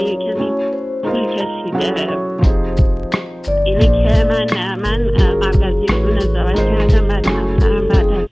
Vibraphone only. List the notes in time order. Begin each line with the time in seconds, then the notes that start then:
Already playing: C#5
0.73 C5
2.45 C5
3.48 D5
4.87 A#4
5.15 A#4
5.20 G#4
7.62 A4
7.97 G#4